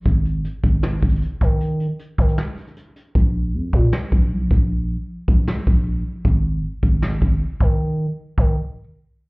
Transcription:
<<
  \new Staff \with { instrumentName = "808-style bass" } { \clef bass \time 4/4 \key aes \mixolydian \tempo 4 = 155 aes,,4 r8 aes,,4 aes,,8 r8 ees8~ | ees8. r8. ees8 r2 | bes,,4 f,8 bes,8 r8 bes,,8 c,16 bes,,16 bes,,8~ | bes,,8. r8. bes,,8 r8 bes,,4 r8 |
aes,,4 r8 aes,,4 aes,,8 r8 ees8~ | ees8. r8. ees8 r2 | }
  \new DrumStaff \with { instrumentName = "Drums" } \drummode { \time 4/4 <hh bd>8 hh8 hh8 <hh bd>8 \tuplet 3/2 { sn16 r16 r16 <hh bd>16 hh16 hh16 } hh8 <hh bd>8 | hh8 hh8 hh8 <hh bd>16 hh16 sn8 hh16 hh16 hh8 hh8 | bd4 r8 bd8 sn8 bd8 r8 bd8 | r4 r8 bd8 sn8 bd8 r4 |
bd4 r8 bd8 sn8 bd8 r8 bd8 | r4 r8 bd8 r4 r4 | }
>>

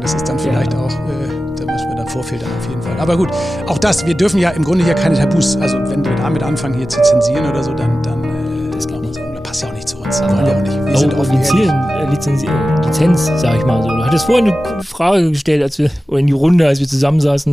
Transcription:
\new Staff \with { instrumentName = "Harp" } { \time 6/8 \key ees \major \tempo 4. = 50 << { r2 g''4 | r2 f''4 | r4 ees''8 r4 d''8 | r2 ees''4~ |
\key c \minor ees''4.~ ees''16 ees'''4~ ees'''16~ | ees'''4.~ ees'''16 ees'''4~ ees'''16 | } \\ { <ees, bes'>8 bes,8 ees'8 bes'4 bes'8 | bes,,8 f,8 d'8 bes'4 bes'8 | c,8 ees'8 g'8 bes,,8 f'8 aes'8 | ees,8 bes,8 ees'8 g'4 g'8 |
c,16 g,16 ees'16 g'16 ees''16 g'16 g''8 g''16 ees''16 g'16 ees'16 | ees,16 ees16 c'16 g'16 ees''16 c''16 g''8 g''16 c''16 ees''16 g'16 | } >> }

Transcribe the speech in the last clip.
Das ist dann vielleicht ja. auch, äh, da müssen wir dann vorfiltern auf jeden Fall. Aber gut, auch das, wir dürfen ja im Grunde hier keine Tabus. Also wenn wir damit anfangen, hier zu zensieren oder so, dann, dann äh, das machen wir uns, das passt ja auch nicht zu uns. Aber Wollen wir auch nicht. Wir sind auch Lizenz, äh, Lizenz, sag ich mal so. Du hattest vorhin eine Frage gestellt, als wir, oder in die Runde, als wir zusammensaßen